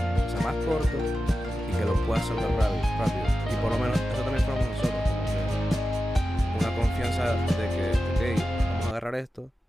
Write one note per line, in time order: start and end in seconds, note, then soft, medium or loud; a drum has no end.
0.00 0.17 F2 medium
0.00 0.18 A#2 medium
0.00 0.39 D3 medium
0.00 1.06 F3 medium
0.00 0.16 A#3 medium
0.00 0.17 A#3 medium
0.00 0.17 D4 medium
0.00 0.61 D4 medium
0.00 0.16 F4 medium
0.00 0.14 A#4 medium
0.00 0.39 A#4 medium
0.00 1.25 F5 loud
0.15 0.80 A#1 loud
0.15 1.25 A#3 medium
0.15 0.35 D4 soft
0.15 0.36 F4 medium
0.15 0.37 A#4 medium
0.15 kick medium
0.15 shaker medium
0.29 shaker soft
0.36 0.79 A#2 medium
0.36 0.80 A#3 loud
0.36 0.81 D4 medium
0.36 0.81 F4 medium
0.36 0.82 A#4 medium
0.40 0.69 A#5 medium
0.40 snare loud
0.40 closed hi-hat medium
0.40 shaker medium
0.52 shaker soft
0.61 1.47 D4 medium
0.61 shaker medium
0.71 0.85 F5 medium
0.71 shaker soft
0.80 1.04 A#2 medium
0.80 1.05 A#3 medium
0.80 1.05 D4 medium
0.80 1.04 F4 medium
0.80 1.02 A#4 loud
0.80 closed hi-hat medium
0.80 shaker loud
0.84 1.69 A#1 loud
0.84 0.99 A#5 medium
0.84 kick loud
0.99 1.14 G5 medium
1.03 2.16 D3 medium
1.03 1.26 D4 soft
1.03 1.27 F4 medium
1.03 1.27 A#4 medium
1.03 shaker medium
1.15 1.28 C5 medium
1.25 1.50 A#2 medium
1.25 1.50 A#3 medium
1.25 1.50 D4 medium
1.25 1.50 F4 medium
1.25 1.48 A#4 medium
1.25 2.12 D#5 loud
1.25 kick medium
1.25 snare loud
1.25 closed hi-hat medium
1.25 shaker loud
1.30 1.44 G5 medium
1.41 1.58 F5 medium
1.41 shaker soft
1.49 1.72 D4 soft
1.49 1.72 F4 medium
1.49 1.72 A#4 medium
1.49 shaker medium
1.59 1.73 A#4 medium
1.59 shaker soft
1.71 1.93 F2 medium
1.71 2.60 F3 medium
1.71 1.94 A#3 medium
1.71 1.95 D4 medium
1.71 1.95 F4 medium
1.71 1.88 F5 medium
1.71 closed hi-hat medium
1.71 shaker medium
1.75 1.93 A#4 medium
1.85 2.02 C5 loud
1.85 shaker soft
1.94 2.15 C2 medium
1.94 2.62 A#3 medium
1.94 2.16 D4 medium
1.94 2.16 F4 medium
1.94 2.17 A#4 medium
1.94 kick medium
1.94 shaker medium
2.02 2.17 G4 medium
2.02 snare soft
2.16 2.37 A#1 medium
2.16 2.60 A#2 medium
2.16 2.61 A#3 loud
2.16 2.49 C4 medium
2.16 2.61 D4 medium
2.16 2.61 F4 medium
2.16 2.62 A#4 loud
2.16 2.22 F5 loud
2.16 snare loud
2.16 closed hi-hat medium
2.16 shaker medium
2.21 2.51 F4 medium
2.30 shaker soft
2.38 2.59 G#1 medium
2.38 2.61 D4 medium
2.38 2.83 G5 loud
2.38 snare medium
2.38 shaker medium
2.49 floor tom medium
2.60 3.24 G#1 loud
2.60 2.83 G#2 medium
2.60 2.83 D#3 medium
2.60 2.83 G#3 medium
2.60 2.82 C4 medium
2.60 2.82 D#4 medium
2.60 2.81 G#4 medium
2.60 kick loud
2.60 crash loud
2.60 shaker medium
2.82 3.04 G#3 soft
2.82 3.04 C4 soft
2.82 3.04 D#4 soft
2.82 3.04 G#4 soft
2.82 3.25 G#5 loud
2.82 kick medium
2.82 closed hi-hat medium
2.82 shaker medium
2.95 snare soft
3.03 3.27 G#2 medium
3.03 3.27 D#3 medium
3.03 3.27 G#3 medium
3.03 3.27 C4 medium
3.03 3.26 D#4 medium
3.03 3.25 G#4 medium
3.03 snare loud
3.03 closed hi-hat loud
3.03 shaker loud
3.25 3.49 G#1 medium
3.25 3.49 D#4 soft
3.25 3.49 G#4 soft
3.25 3.46 F5 medium
3.25 kick medium
3.25 closed hi-hat medium
3.29 3.48 G#3 soft
3.29 3.50 C4 soft
3.29 shaker medium
3.40 closed hi-hat soft
3.46 3.72 G#3 medium
3.46 3.69 D#5 medium
3.46 shaker medium
3.51 3.71 G#1 medium
3.51 3.72 C4 medium
3.51 3.71 D#4 medium
3.51 3.70 G#4 medium
3.51 closed hi-hat loud
3.71 4.34 G#1 loud
3.71 4.17 G#2 medium
3.71 4.17 D#3 medium
3.71 3.93 G#3 soft
3.71 3.94 C4 medium
3.71 3.94 D#4 medium
3.71 3.94 G#4 soft
3.71 3.94 D#5 medium
3.71 closed hi-hat medium
3.71 shaker medium
3.84 closed hi-hat soft
3.93 4.37 G#2 medium
3.93 4.37 D#3 medium
3.93 4.39 G#3 medium
3.93 4.39 C4 medium
3.93 4.39 D#4 medium
3.93 4.40 G#4 medium
3.93 4.16 C5 medium
3.93 snare loud
3.93 closed hi-hat loud
3.93 shaker medium
4.14 4.38 D#4 medium
4.14 4.41 G#4 medium
4.14 4.38 D5 medium
4.14 closed hi-hat medium
4.14 shaker medium
4.18 4.38 G#3 medium
4.18 4.39 C4 medium
4.28 closed hi-hat soft
4.36 5.01 G#1 loud
4.36 4.60 G#2 medium
4.36 4.61 D#3 medium
4.36 4.61 G#3 medium
4.36 4.61 C4 medium
4.36 4.61 D#4 medium
4.36 4.43 C5 loud
4.36 kick loud
4.36 closed hi-hat loud
4.36 shaker loud
4.40 4.60 G#4 medium
4.50 closed hi-hat medium
4.56 4.78 D#5 medium
4.60 4.84 C4 soft
4.60 4.84 D#4 medium
4.60 4.83 G#4 soft
4.60 kick medium
4.60 closed hi-hat medium
4.60 shaker medium
4.65 4.84 G#3 soft
4.73 snare soft
4.73 closed hi-hat soft
4.79 5.51 D#5 medium
4.79 closed hi-hat loud
4.84 5.06 G#2 medium
4.84 5.06 D#3 medium
4.84 5.06 G#3 medium
4.84 5.06 C4 medium
4.84 5.05 D#4 medium
4.84 5.05 G#4 medium
4.84 snare loud
4.84 shaker loud
5.05 5.26 G#1 medium
5.05 5.27 G#3 soft
5.05 5.28 C4 soft
5.05 5.28 D#4 soft
5.05 5.28 G#4 soft
5.05 kick medium
5.05 closed hi-hat medium
5.05 shaker medium
5.26 5.47 G#1 medium
5.26 5.49 G#3 medium
5.26 5.50 C4 medium
5.26 5.51 D#4 medium
5.26 closed hi-hat loud
5.26 shaker medium
5.31 5.50 G#4 medium
5.38 closed hi-hat soft
5.48 6.12 G#1 loud
5.48 5.94 G#2 medium
5.48 5.94 D#3 medium
5.48 5.70 G#3 medium
5.48 5.71 C4 medium
5.48 5.71 D#4 medium
5.48 5.72 G#4 medium
5.48 5.88 D5 medium
5.48 closed hi-hat medium
5.48 shaker medium
5.53 5.72 G#3 medium
5.53 5.72 C4 medium
5.53 5.72 D#4 medium
5.71 6.16 G#2 medium
5.71 6.16 D#3 medium
5.71 6.17 G#3 loud
5.71 6.18 C4 loud
5.71 6.17 D#4 loud
5.71 6.19 G#4 loud
5.71 snare loud
5.71 closed hi-hat loud
5.71 shaker medium
5.93 6.17 G#3 medium
5.93 6.18 C4 medium
5.93 6.14 D#4 medium
5.93 6.19 G#4 medium
5.93 closed hi-hat medium
5.93 shaker medium
6.15 6.78 F1 loud
6.15 6.38 F2 medium
6.15 6.39 C3 medium
6.15 6.39 F3 medium
6.15 6.39 G#3 medium
6.15 6.37 C4 medium
6.15 6.57 G5 loud
6.15 kick loud
6.15 closed hi-hat loud
6.15 shaker loud
6.19 6.36 G#4 medium
6.37 6.59 F3 soft
6.37 6.59 G#3 soft
6.37 6.59 C4 medium
6.37 6.59 G#4 medium
6.37 kick medium
6.37 closed hi-hat medium
6.37 shaker medium
6.58 6.81 F2 medium
6.58 6.82 C3 medium
6.58 6.82 F3 medium
6.58 6.82 G#3 medium
6.58 6.81 C4 medium
6.58 6.81 G#4 medium
6.58 7.03 F5 loud
6.58 snare loud
6.58 closed hi-hat loud
6.58 shaker loud
6.73 snare soft
6.82 7.03 F1 loud
6.82 7.02 F3 soft
6.82 7.03 G#3 soft
6.82 7.04 C4 soft
6.82 7.04 G#4 soft
6.82 kick medium
6.82 closed hi-hat medium
6.82 shaker medium
6.94 snare soft
6.94 closed hi-hat medium
7.03 7.25 F1 medium
7.03 7.26 F3 medium
7.03 7.26 G#3 medium
7.03 7.25 C4 medium
7.03 7.24 G#4 medium
7.03 7.45 F5 loud
7.03 closed hi-hat medium
7.03 shaker medium
7.25 7.89 F1 loud
7.25 7.47 F3 medium
7.25 7.47 G#3 medium
7.25 7.48 C4 medium
7.25 7.48 G#4 medium
7.25 closed hi-hat medium
7.25 shaker medium
7.30 7.72 F2 medium
7.30 7.72 C3 medium
7.39 closed hi-hat soft
7.47 7.92 F2 medium
7.47 7.93 C3 medium
7.47 7.94 F3 medium
7.47 7.93 G#3 medium
7.47 7.93 C4 medium
7.47 7.93 G#4 medium
7.47 7.94 D5 medium
7.47 snare loud
7.47 closed hi-hat loud
7.47 shaker medium
7.70 7.94 G#3 medium
7.70 7.94 C4 medium
7.70 7.95 G#4 medium
7.70 closed hi-hat medium
7.70 shaker medium
7.74 7.94 F3 medium
7.83 closed hi-hat soft
7.93 8.56 F1 loud
7.93 8.15 F2 medium
7.93 8.15 C3 medium
7.93 8.16 F3 medium
7.93 8.16 G#3 medium
7.93 8.16 C4 medium
7.93 8.15 G#4 medium
7.93 8.39 C5 medium
7.93 kick loud
7.93 closed hi-hat loud
7.93 shaker medium
8.05 closed hi-hat soft
8.16 8.37 F3 soft
8.16 8.37 G#3 soft
8.16 8.38 C4 soft
8.16 8.37 G#4 medium
8.16 kick medium
8.16 closed hi-hat medium
8.27 closed hi-hat soft
8.37 8.59 F2 medium
8.37 8.59 C3 medium
8.37 8.60 F3 medium
8.37 8.60 G#3 medium
8.37 8.60 C4 medium
8.37 8.58 G#4 medium
8.37 8.91 F5 medium
8.37 snare loud
8.37 closed hi-hat loud
8.37 shaker loud
8.49 snare soft
8.59 8.80 F1 medium
8.59 8.81 F3 soft
8.59 8.82 G#3 soft
8.59 8.82 C4 soft
8.59 8.81 G#4 soft
8.59 kick medium
8.59 closed hi-hat medium
8.59 shaker medium
8.81 8.91 F1 medium
8.81 8.91 F3 medium
8.81 8.91 G#3 medium
8.81 8.91 C4 medium
8.81 closed hi-hat loud
8.81 shaker medium
8.85 8.91 G#4 medium